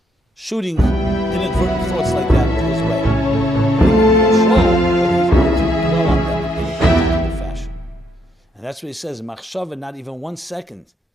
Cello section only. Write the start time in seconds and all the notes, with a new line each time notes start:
0.79 G3
1.55 F#3
2.30 E3
3.05 C#3
3.80 A3
4.57 F3
5.32 E3
6.83 E3